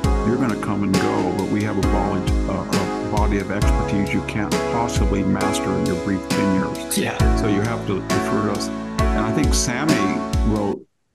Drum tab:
RD |x-x-x-xxx-x-x-xx|x-x-x-x-x-x-x-xx|x-x-x-x-x-x-x-xx|
SD |----oo------o---|----o-------o---|----o-------o---|
BD |o-------o-o---o-|o-----o---------|o-------o-o---o-|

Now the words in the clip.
You're going to come and go, but we have a body, uh, a body of expertise you can't possibly master in your brief ten years. Yeah. So you have to defer to us." And I think Sammy wrote.